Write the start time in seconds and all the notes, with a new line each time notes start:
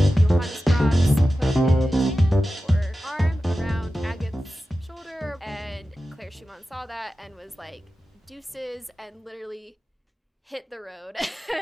0.04 closed hi-hat
0.17 kick, closed hi-hat
0.29 F2, closed hi-hat
0.42 open hi-hat
0.55 closed hi-hat
0.67 kick, snare, closed hi-hat
0.79 D2, closed hi-hat
0.91 F1, open hi-hat
1.05 D2, closed hi-hat
1.18 C2, kick, closed hi-hat
1.30 closed hi-hat
1.42 C2, open hi-hat
1.55 C3, closed hi-hat
1.68 kick, closed hi-hat
1.81 closed hi-hat
1.92 C2, open hi-hat
2.06 closed hi-hat
2.18 G2, kick, closed hi-hat
2.31 G2, closed hi-hat
2.44 open hi-hat
2.57 closed hi-hat
2.68 kick, closed hi-hat
2.82 closed hi-hat
2.94 open hi-hat
3.07 closed hi-hat
3.19 F2, kick, closed hi-hat
3.32 closed hi-hat
3.44 F2, open hi-hat
3.57 F1, closed hi-hat
3.69 kick, closed hi-hat
3.83 closed hi-hat
3.95 F2, kick, open hi-hat
4.08 closed hi-hat
4.20 kick, closed hi-hat
4.33 C2, closed hi-hat
4.45 open hi-hat
4.58 closed hi-hat
4.71 kick, closed hi-hat
4.83 closed hi-hat
4.96 open hi-hat
5.08 closed hi-hat
5.21 D2, kick, closed hi-hat
5.34 closed hi-hat
5.46 D2, open hi-hat
5.59 D1, closed hi-hat
5.72 kick, closed hi-hat
5.84 closed hi-hat
5.96 D2, open hi-hat
6.10 closed hi-hat
6.22 C2, kick, closed hi-hat
6.35 C2, closed hi-hat
6.48 open hi-hat
6.61 closed hi-hat
6.72 kick, closed hi-hat
6.85 closed hi-hat
6.99 open hi-hat
7.11 closed hi-hat
7.23 G1, kick, closed hi-hat
7.36 closed hi-hat
7.48 G1, open hi-hat
7.61 G2, closed hi-hat
7.73 kick, closed hi-hat
7.86 closed hi-hat
7.98 G1, kick, open hi-hat
8.12 closed hi-hat
8.23 kick, closed hi-hat
8.37 closed hi-hat
8.48 D2, open hi-hat
8.62 closed hi-hat
8.74 kick, closed hi-hat
8.86 closed hi-hat
8.99 open hi-hat
9.12 G1, closed hi-hat